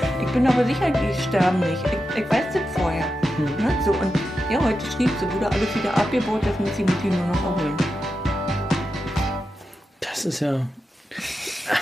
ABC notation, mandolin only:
X:1
M:4/4
L:1/8
Q:1/4=131
K:G
V:1 name="Mandolin"
[Gceg] c e g c e g c | d f a d2 a d f | a d f a d f a d | e g b e2 b e g |
b e g b e g b e | [egb] z6 z |]